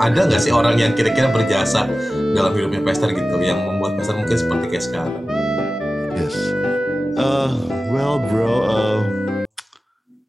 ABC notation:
X:1
M:2/4
L:1/16
Q:"Swing" 1/4=114
K:G
V:1 name="Clarinet"
B3 A B4 | e4 d3/2 d/2 c2 | A4 A4 | _e4 e2 c2 |
B3 A B2 z2 | e4 d2 A2 | B6 z2 | [K:Em] z2 e6 |
d2 B4 c2 |]
V:2 name="Steel-string acoustic guitar"
z2 [B,E^G]2 z2 [B,EG]2 | z2 [CEA]2 z2 [CEA]2 | z2 [A,DG]2 z2 [A,DF]2 | z2 [C_EG]2 z2 [CEG]2 |
z2 [B,EG]2 z2 [B,EG]2 | z2 [B,DG]2 z2 [A,DF]2 | z2 [B,DG]2 z2 [B,DG]2 | [K:Em] z2 [B,EG]2 z2 [B,EG]2 |
z2 [CEG]2 z2 [CEG]2 |]
V:3 name="Euphonium"
D8 | C4 B,4 | A,4 D4 | C6 z2 |
B,8 | G,4 A,4 | B,4 D4 | [K:Em] B,8 |
C8 |]
V:4 name="Tuba" clef=bass
E,,,4 B,,,4 | A,,,4 ^C,,4 | D,,4 D,,4 | C,,4 G,,4 |
E,,4 B,,,4 | D,,4 D,,4 | G,,,4 F,,,2 E,,,2 | [K:Em] E,,,4 B,,,4 |
C,,4 G,,4 |]